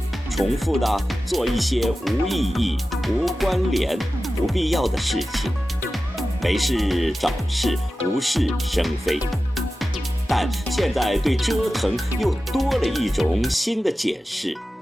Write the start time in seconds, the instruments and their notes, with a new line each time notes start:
Already playing: analog synth bass B1
0.01 shaker
0.13 synth arpeggio sound D4, kick, snare, shaker
0.26 analog synth bass F#1, synth arpeggio sound F#4, mid tom, high tom
0.37 synth arpeggio sound B3, closed hi-hat, mid tom, shaker
0.50 shaker
0.62 analog synth bass B1, kick, shaker
0.74 synth arpeggio sound B3, high tom
0.86 closed hi-hat, shaker
0.98 analog synth bass B1, closed hi-hat, shaker
1.10 synth arpeggio sound B3, kick, snare, high tom, shaker
1.23 analog synth bass B1
1.34 closed hi-hat, shaker
1.47 analog synth bass F#1, synth arpeggio sound B3, snare, high tom, shaker
1.58 kick, shaker
1.82 analog synth bass B1, synth arpeggio sound B3, closed hi-hat, high tom, shaker
1.95 shaker
2.07 kick, snare, shaker
2.19 analog synth bass B1, synth arpeggio sound B3, high tom
2.30 closed hi-hat, mid tom, shaker
2.43 shaker
2.55 analog synth bass B1, synth arpeggio sound B3, kick, high tom, shaker
2.79 closed hi-hat, shaker
2.92 analog synth bass B1, synth arpeggio sound B3, closed hi-hat, high tom, shaker
3.04 kick, snare, shaker
3.16 analog synth bass B1
3.28 synth arpeggio sound B3, closed hi-hat, high tom, shaker
3.40 analog synth bass F#1, snare, shaker
3.52 kick, shaker
3.65 synth arpeggio sound B3, high tom
3.76 analog synth bass B1, closed hi-hat, shaker
3.89 shaker
4.00 synth arpeggio sound B3, kick, snare, high tom, shaker
4.13 analog synth bass B1, mid tom
4.24 closed hi-hat, mid tom, shaker
4.37 synth arpeggio sound B3, high tom, shaker
4.48 analog synth bass B1, kick, shaker
4.73 synth arpeggio sound B3, closed hi-hat, high tom, shaker
4.85 analog synth bass B1, closed hi-hat, shaker
4.97 kick, snare, shaker
5.10 analog synth bass B1, synth arpeggio sound B3, high tom
5.21 closed hi-hat, shaker
5.34 analog synth bass F#1, snare, shaker
5.46 synth arpeggio sound B3, kick, high tom, shaker
5.70 analog synth bass B1, closed hi-hat, shaker
5.82 synth arpeggio sound B3, high tom, shaker
5.94 kick, snare, shaker
6.07 analog synth bass B1
6.18 synth arpeggio sound B3, closed hi-hat, mid tom, high tom, shaker
6.30 shaker
6.42 analog synth bass B1, kick, shaker
6.55 synth arpeggio sound B3, high tom
6.66 closed hi-hat, shaker
6.79 analog synth bass B1, closed hi-hat, shaker
6.91 synth arpeggio sound B3, kick, snare, high tom, shaker
7.03 analog synth bass B1
7.15 closed hi-hat, shaker
7.28 analog synth bass F#1, synth arpeggio sound B3, snare, closed hi-hat, high tom, shaker
7.39 kick, shaker
7.63 analog synth bass B1, synth arpeggio sound B3, closed hi-hat, high tom, shaker
7.76 shaker
8.00 synth arpeggio sound B3
8.36 analog synth bass B1, kick, shaker
8.48 synth arpeggio sound B3, high tom
8.60 closed hi-hat, shaker
8.73 analog synth bass B1, closed hi-hat, shaker
8.84 synth arpeggio sound B3, kick, snare, high tom, shaker
8.97 analog synth bass B1
9.08 closed hi-hat, percussion blips, shaker
9.21 analog synth bass F#1, synth arpeggio sound B3, high tom, shaker
9.33 kick, shaker
9.57 analog synth bass B1, synth arpeggio sound B3, closed hi-hat, high tom, percussion blips, shaker
9.70 shaker
9.81 kick, snare, shaker
9.94 analog synth bass B1, synth arpeggio sound B3, high tom
10.05 closed hi-hat, shaker
10.18 shaker
10.29 analog synth bass B1, synth arpeggio sound B3, kick, high tom, shaker
10.42 mid tom
10.53 closed hi-hat, shaker
10.66 analog synth bass B1, synth arpeggio sound B3, closed hi-hat, high tom, shaker
10.78 kick, snare, shaker
10.91 analog synth bass B1
11.02 synth arpeggio sound B3, closed hi-hat, high tom, percussion blips, shaker
11.15 analog synth bass F#1, shaker
11.26 kick, shaker
11.39 synth arpeggio sound B3, high tom
11.50 analog synth bass B1, closed hi-hat, mid tom, percussion blips, shaker
11.63 shaker
11.74 synth arpeggio sound B3, kick, snare, high tom, shaker
11.87 analog synth bass B1
11.98 closed hi-hat, percussion blips, shaker
12.11 synth arpeggio sound B3, high tom, shaker
12.23 analog synth bass B1, kick, shaker
12.47 synth arpeggio sound B3, closed hi-hat, high tom, shaker
12.60 analog synth bass B1, closed hi-hat, shaker
12.71 kick, snare, shaker
12.84 analog synth bass B1, synth arpeggio sound B3, high tom
12.95 closed hi-hat, percussion blips, shaker
13.08 analog synth bass F#1, shaker
13.19 synth arpeggio sound B3, kick, high tom, shaker
13.44 analog synth bass B1, closed hi-hat, percussion blips, shaker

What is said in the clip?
重复的做一些无意义、无关联。不必要的事情，没事找事，无事生非。但现在对折腾又多了一种新的解释，